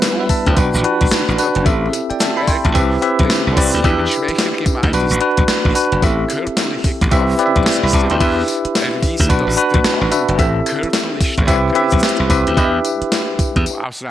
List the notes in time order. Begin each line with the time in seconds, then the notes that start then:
Already playing: G3 B3 D4 E4 B4
0.02 snare, closed hi-hat, tambourine
0.20 B4 E5
0.29 E5 A5, muted slap bass stroke, kick, open hi-hat, tambourine
0.46 D2 D5 G5, kick, closed hi-hat
0.56 B1 D4 F#4 B4, kick, closed hi-hat, tambourine
0.74 A1
0.84 D4 F#4 B4, closed hi-hat
1.01 B1, kick, closed hi-hat
1.11 muted slap bass stroke, snare, closed hi-hat, tambourine
1.28 A1
1.38 D4 F#4 B4, closed hi-hat, tambourine
1.55 F#1, closed hi-hat
1.65 A1 C4 E4 G4 A4 E5, kick, closed hi-hat, tambourine
1.93 closed hi-hat, tambourine
2.10 D5 G5, muted slap bass stroke, closed hi-hat
2.20 E5 A5, snare, closed hi-hat, tambourine
2.37 E5 B5
2.47 G5 C6, muted slap bass stroke, kick, open hi-hat, tambourine
2.64 A1 E5 A5, kick, closed hi-hat
2.74 C2 C4 E4 G4 B4 E5, kick, closed hi-hat, tambourine
3.02 C4 E4 G4 B4 E5, closed hi-hat
3.19 B1, kick, closed hi-hat
3.30 snare, closed hi-hat, tambourine
3.47 C2
3.56 C2 C4 E4 G4 B4 D5, kick, closed hi-hat, tambourine
3.74 D2, closed hi-hat
3.84 E2 D4 E4 G4 B4 E5, kick, closed hi-hat, tambourine
4.12 closed hi-hat, tambourine
4.28 muted slap bass stroke, closed hi-hat
4.39 snare, closed hi-hat, tambourine
4.66 muted slap bass stroke, kick, closed hi-hat, tambourine
4.83 D2, kick, closed hi-hat
4.93 B1 D4 F#4 B4, closed hi-hat, tambourine
5.11 A1
5.21 D4 F#4 B4, closed hi-hat
5.37 B1, kick, closed hi-hat
5.48 muted slap bass stroke, snare, closed hi-hat, tambourine
5.65 A1, kick
5.75 D4 F#4 B4, closed hi-hat, tambourine
5.92 F#1, closed hi-hat
6.02 A1 C4 E4 G4 A4 E5, kick, closed hi-hat, tambourine
6.30 closed hi-hat, tambourine
6.47 muted slap bass stroke, closed hi-hat
6.57 snare, closed hi-hat, tambourine
6.84 muted slap bass stroke, kick, open hi-hat, tambourine
7.01 A1, kick, closed hi-hat
7.11 C2 C4 E4 G4 B4 E5, kick, closed hi-hat, tambourine
7.38 C4 E4 G4 B4 D5, closed hi-hat
7.46 E5
7.56 B1, kick, closed hi-hat
7.66 D5 G5, snare, closed hi-hat, tambourine
7.83 C2 E5 B5
7.93 C2 A5 D6, kick, closed hi-hat, tambourine
8.10 D2 G5 C6, closed hi-hat
8.20 E2 D4 E4 G4 B4 E5, kick, closed hi-hat, tambourine
8.48 closed hi-hat, tambourine
8.65 muted slap bass stroke, closed hi-hat
8.75 snare, closed hi-hat, tambourine
9.03 muted slap bass stroke, kick, open hi-hat, tambourine
9.20 D2, kick, closed hi-hat
9.29 B1 D4 F#4 B4, kick, closed hi-hat, tambourine
9.47 A1
9.57 D4 F#4 B4 B5, closed hi-hat
9.74 B1, kick, closed hi-hat
9.84 F#5, muted slap bass stroke, snare, closed hi-hat, tambourine
10.01 A1
10.11 D4 F#4 B4 E5, closed hi-hat, tambourine
10.29 F#1, closed hi-hat
10.38 A1 C4 E4 G4 A4 E5, kick, closed hi-hat, tambourine
10.66 closed hi-hat, tambourine
10.83 muted slap bass stroke, closed hi-hat
10.93 snare, closed hi-hat, tambourine
11.21 muted slap bass stroke, kick, open hi-hat, tambourine
11.38 A1, kick, closed hi-hat
11.47 C2 C4 E4 G4 B4 E5, kick, closed hi-hat, tambourine
11.74 C4 E4 G4 B4 E5, closed hi-hat
11.92 B1, kick, closed hi-hat
12.03 snare, closed hi-hat, tambourine
12.20 C2
12.29 C2 C4 E4 G4 B4 E5, kick, closed hi-hat, tambourine
12.47 D2, closed hi-hat
12.57 E2 D4 E4 G4 B4 D#5, kick, closed hi-hat, tambourine
12.65 E5
12.85 closed hi-hat, tambourine
13.02 muted slap bass stroke, closed hi-hat
13.12 snare, closed hi-hat, tambourine
13.39 muted slap bass stroke, kick, closed hi-hat, tambourine
13.56 E2, kick, closed hi-hat
13.66 closed hi-hat, tambourine